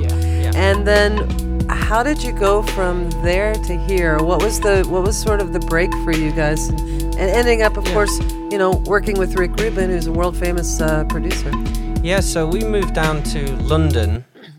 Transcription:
Already playing: E2 E4 B4 F#5
0.09 closed hi-hat
0.22 closed hi-hat
0.43 closed hi-hat
0.52 closed hi-hat
0.74 B1, closed hi-hat, low woodblock
0.96 snare, closed hi-hat
1.17 low woodblock
1.30 kick, snare
1.39 closed hi-hat
1.60 kick, closed hi-hat
1.82 E1 A5, kick, closed hi-hat
1.94 closed hi-hat
2.16 closed hi-hat
2.25 closed hi-hat
2.47 E1, closed hi-hat, low woodblock
2.68 snare, clap, closed hi-hat
3.11 closed hi-hat
3.24 kick
3.33 G1, closed hi-hat
3.54 closed hi-hat
3.67 closed hi-hat
3.89 closed hi-hat
3.98 closed hi-hat
4.19 closed hi-hat, low woodblock
4.41 snare, clap, closed hi-hat
4.62 E1, low woodblock
4.75 kick, snare
4.84 closed hi-hat
5.06 kick, closed hi-hat
5.27 E1, kick, closed hi-hat
5.40 closed hi-hat
5.62 closed hi-hat
5.70 closed hi-hat
5.92 E1, closed hi-hat, low woodblock
6.14 snare, clap, closed hi-hat
6.57 closed hi-hat
6.69 kick
6.78 G1, closed hi-hat
7.00 closed hi-hat
7.12 closed hi-hat
7.34 closed hi-hat
7.43 F#1, closed hi-hat
7.64 closed hi-hat, low woodblock
7.86 snare, clap, closed hi-hat
8.08 low woodblock
8.20 kick, snare
8.29 closed hi-hat
8.51 closed hi-hat
8.72 E1 A4 F#5, kick, closed hi-hat
8.85 closed hi-hat
9.07 closed hi-hat, high conga
9.16 closed hi-hat
9.37 E1, closed hi-hat, high conga, low woodblock
9.58 snare, clap, closed hi-hat, low conga
9.80 high conga
10.02 closed hi-hat
10.15 kick
10.23 G1, closed hi-hat
10.45 closed hi-hat
10.58 closed hi-hat
10.79 closed hi-hat, high conga
10.88 closed hi-hat
11.10 closed hi-hat, high conga, low woodblock
11.31 snare, clap, closed hi-hat
11.52 E1, high conga, low woodblock
11.66 kick, snare
11.75 closed hi-hat
11.96 kick, closed hi-hat
12.18 E1, kick, closed hi-hat
12.30 closed hi-hat
12.52 closed hi-hat, high conga
12.61 closed hi-hat
12.82 E1, closed hi-hat, high conga, low woodblock
13.04 snare, clap, closed hi-hat, low conga
13.25 high conga
13.47 closed hi-hat
13.60 kick
13.69 E2, closed hi-hat
13.90 closed hi-hat
14.03 closed hi-hat

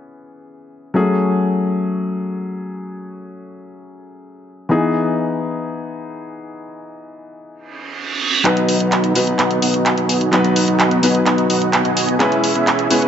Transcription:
Already playing: E3 B3 C#4 G#4
0.94 F#3 A3 C#4 G#4
4.69 E3 B3 D#4 G#4
7.51 reverse cymbal
8.44 B1 F#3 B3 D#4 F#4 B4 D#5 F#5, clap, closed hi-hat
8.57 closed hi-hat
8.69 open hi-hat
8.80 B1 B3 D#4 F#4 D#5 F#5, closed hi-hat
8.92 clap, closed hi-hat
9.04 closed hi-hat
9.14 B1 F#3 B3 D#4 F#4 B4 D#5 G#5, open hi-hat
9.27 closed hi-hat
9.39 B1 B3 D#4 F#4 D#5 F#5, clap, closed hi-hat
9.51 closed hi-hat
9.62 B1 B3 D#4 F#4 D#5 F#5, open hi-hat
9.74 closed hi-hat
9.86 clap, closed hi-hat
9.97 B1 B3 D#4 F#4 D#5 G#5, closed hi-hat
10.09 open hi-hat
10.21 closed hi-hat
10.31 B1 F#3 B3 D#4 F#4 B4 D#5 F#5, clap, closed hi-hat
10.44 closed hi-hat
10.56 open hi-hat
10.68 B1 B3 D#4 F#4 D#5 F#5, closed hi-hat
10.80 clap, closed hi-hat
10.91 closed hi-hat
11.02 F#3 B3 D#4 F#4 B4 D#5 G#5, open hi-hat
11.15 closed hi-hat
11.26 B1 B3 D#4 F#4 D#5 F#5, clap, closed hi-hat
11.38 closed hi-hat
11.50 B1 B3 D#4 F#4 D#5 F#5, open hi-hat
11.62 closed hi-hat
11.73 clap, closed hi-hat
11.85 B1 B3 D#4 F#4 D#5 G#5, closed hi-hat
11.97 open hi-hat
12.09 closed hi-hat
12.19 C#2 G#3 B3 C#4 E4 G#4 B4 C#5 E5, clap, closed hi-hat
12.32 closed hi-hat
12.44 open hi-hat
12.55 C#2 B3 E4 G#4 C#5 E5, closed hi-hat
12.67 clap, closed hi-hat
12.79 closed hi-hat
12.89 C#2 G#3 B3 C#4 E4 G#4 B4 C#5 F#5, open hi-hat
13.02 closed hi-hat

